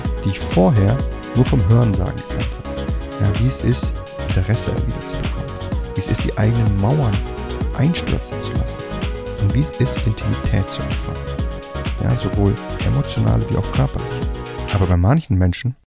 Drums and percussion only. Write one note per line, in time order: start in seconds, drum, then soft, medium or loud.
0.05 kick loud
0.05 closed hi-hat loud
0.05 ride medium
0.05 shekere medium
0.17 closed hi-hat soft
0.17 shekere soft
0.28 open hi-hat loud
0.28 ride medium
0.40 closed hi-hat soft
0.40 shekere medium
0.52 kick loud
0.52 clap loud
0.52 closed hi-hat loud
0.52 ride medium
0.52 shekere medium
0.64 closed hi-hat soft
0.64 shekere soft
0.76 open hi-hat medium
0.76 ride medium
0.87 closed hi-hat soft
0.87 shekere medium
0.99 kick loud
0.99 closed hi-hat medium
0.99 ride medium
0.99 shekere medium
1.12 closed hi-hat soft
1.12 shekere soft
1.23 open hi-hat loud
1.23 ride medium
1.35 closed hi-hat soft
1.35 shekere medium
1.46 kick loud
1.46 clap loud
1.46 closed hi-hat loud
1.46 ride medium
1.46 shekere medium
1.59 closed hi-hat soft
1.59 shekere soft
1.70 open hi-hat loud
1.70 ride medium
1.81 shekere medium
1.94 kick loud
1.94 closed hi-hat loud
1.94 ride medium
1.94 shekere medium
2.05 closed hi-hat soft
2.05 shekere soft
2.17 open hi-hat loud
2.17 ride medium
2.29 closed hi-hat soft
2.29 shekere medium
2.41 kick loud
2.41 clap loud
2.41 closed hi-hat medium
2.41 ride medium
2.41 shekere medium
2.53 closed hi-hat soft
2.53 shekere soft
2.65 open hi-hat loud
2.65 ride medium
2.77 closed hi-hat soft
2.77 shekere medium
2.88 kick loud
2.88 closed hi-hat medium
2.88 ride medium
2.88 shekere medium
3.00 closed hi-hat soft
3.00 shekere soft
3.12 open hi-hat loud
3.12 ride medium
3.24 closed hi-hat soft
3.24 shekere medium
3.36 kick loud
3.36 clap loud
3.36 closed hi-hat medium
3.36 ride medium
3.36 shekere medium
3.48 closed hi-hat soft
3.48 shekere soft
3.59 open hi-hat loud
3.59 ride medium
3.71 shekere medium
3.82 kick loud
3.82 closed hi-hat medium
3.82 ride medium
3.82 shekere medium
3.95 closed hi-hat soft
3.95 shekere soft
4.06 open hi-hat loud
4.06 ride medium
4.19 closed hi-hat soft
4.19 shekere medium
4.29 kick loud
4.29 clap loud
4.29 closed hi-hat medium
4.29 ride medium
4.29 shekere medium
4.42 closed hi-hat soft
4.42 shekere soft
4.54 open hi-hat loud
4.54 ride medium
4.66 closed hi-hat soft
4.66 shekere medium
4.77 kick loud
4.77 closed hi-hat medium
4.77 ride medium
4.77 shekere medium
4.89 closed hi-hat soft
4.89 shekere soft
5.01 open hi-hat loud
5.01 ride medium
5.13 closed hi-hat soft
5.13 shekere medium
5.24 kick loud
5.24 clap loud
5.24 closed hi-hat medium
5.24 ride medium
5.24 shekere medium
5.37 closed hi-hat soft
5.37 shekere soft
5.48 open hi-hat loud
5.48 ride medium
5.61 shekere medium
5.72 kick loud
5.72 closed hi-hat medium
5.72 ride medium
5.72 shekere medium
5.84 closed hi-hat soft
5.84 shekere soft
5.96 open hi-hat loud
5.96 ride medium
6.07 closed hi-hat soft
6.07 shekere medium
6.19 kick loud
6.19 clap loud
6.19 closed hi-hat medium
6.19 ride medium
6.19 shekere medium
6.31 closed hi-hat soft
6.31 shekere soft
6.43 open hi-hat medium
6.43 ride medium
6.55 closed hi-hat soft
6.55 shekere medium
6.66 kick loud
6.66 closed hi-hat medium
6.66 ride medium
6.66 shekere medium
6.78 closed hi-hat soft
6.78 shekere soft
6.90 open hi-hat loud
6.90 ride medium
7.02 closed hi-hat soft
7.02 shekere medium
7.14 kick loud
7.14 clap loud
7.14 closed hi-hat medium
7.14 ride medium
7.14 shekere medium
7.26 closed hi-hat soft
7.26 shekere soft
7.37 open hi-hat medium
7.37 ride medium
7.50 shekere medium
7.61 kick loud
7.61 closed hi-hat medium
7.61 ride medium
7.61 shekere medium
7.73 closed hi-hat soft
7.73 shekere soft
7.85 open hi-hat loud
7.85 ride medium
7.96 closed hi-hat soft
7.96 shekere medium
8.08 kick loud
8.08 clap loud
8.08 closed hi-hat medium
8.08 ride medium
8.08 shekere medium
8.20 closed hi-hat soft
8.20 shekere soft
8.32 open hi-hat medium
8.32 ride medium
8.44 closed hi-hat soft
8.44 shekere medium
8.55 kick loud
8.55 closed hi-hat medium
8.55 ride medium
8.55 shekere medium
8.68 closed hi-hat soft
8.68 shekere soft
8.79 open hi-hat loud
8.79 ride medium
8.91 closed hi-hat soft
8.91 shekere medium
9.02 kick loud
9.02 clap loud
9.02 closed hi-hat medium
9.02 ride medium
9.02 shekere medium
9.15 closed hi-hat soft
9.15 shekere soft
9.26 open hi-hat medium
9.26 ride medium
9.38 shekere medium
9.49 kick loud
9.49 closed hi-hat loud
9.49 ride medium
9.49 shekere medium
9.62 closed hi-hat soft
9.62 shekere soft
9.73 open hi-hat loud
9.73 ride medium
9.85 closed hi-hat soft
9.85 shekere medium
9.97 kick loud
9.97 clap loud
9.97 closed hi-hat medium
9.97 ride medium
9.97 shekere medium
10.09 closed hi-hat soft
10.09 shekere soft
10.21 open hi-hat medium
10.21 ride medium
10.33 closed hi-hat soft
10.33 shekere medium
10.44 kick loud
10.44 closed hi-hat medium
10.44 ride medium
10.44 shekere medium
10.56 closed hi-hat soft
10.56 shekere soft
10.68 open hi-hat loud
10.68 ride medium
10.80 closed hi-hat soft
10.80 shekere medium
10.91 kick loud
10.91 clap loud
10.91 closed hi-hat medium
10.91 ride medium
10.91 shekere medium
11.03 closed hi-hat soft
11.03 shekere soft
11.15 open hi-hat medium
11.15 ride medium
11.27 shekere medium
11.39 kick loud
11.39 closed hi-hat loud
11.39 ride medium
11.39 shekere medium
11.51 closed hi-hat soft
11.51 shekere soft
11.62 open hi-hat loud
11.62 ride medium
11.75 closed hi-hat soft
11.75 shekere medium
11.86 kick loud
11.86 clap loud
11.86 closed hi-hat loud
11.86 ride medium
11.86 shekere medium
11.98 closed hi-hat soft
11.98 shekere soft
12.10 open hi-hat medium
12.10 ride medium
12.21 closed hi-hat soft
12.21 shekere medium
12.33 kick loud
12.33 closed hi-hat loud
12.33 ride medium
12.33 shekere medium
12.45 closed hi-hat soft
12.45 shekere soft
12.57 open hi-hat loud
12.57 ride medium
12.69 closed hi-hat soft
12.69 shekere medium
12.80 kick loud
12.80 clap loud
12.80 closed hi-hat loud
12.80 ride medium
12.80 shekere medium
12.93 closed hi-hat soft
12.93 shekere soft
13.04 open hi-hat medium
13.04 ride medium
13.17 shekere medium
13.27 kick loud
13.27 closed hi-hat loud
13.27 ride medium
13.27 shekere medium
13.40 closed hi-hat soft
13.40 shekere soft
13.51 open hi-hat loud
13.51 ride medium
13.63 closed hi-hat soft
13.63 shekere medium
13.75 kick loud
13.75 clap loud
13.75 closed hi-hat loud
13.75 ride medium
13.75 shekere medium
13.87 closed hi-hat soft
13.87 shekere soft
13.99 open hi-hat medium
13.99 ride medium
14.11 closed hi-hat soft
14.11 shekere medium
14.21 kick loud
14.21 closed hi-hat loud
14.21 ride medium
14.21 shekere medium
14.34 closed hi-hat soft
14.34 shekere soft
14.46 open hi-hat loud
14.46 ride medium
14.58 closed hi-hat soft
14.58 shekere medium
14.69 clap loud
14.69 closed hi-hat loud
14.69 ride medium
14.69 shekere medium
14.82 closed hi-hat soft
14.82 shekere soft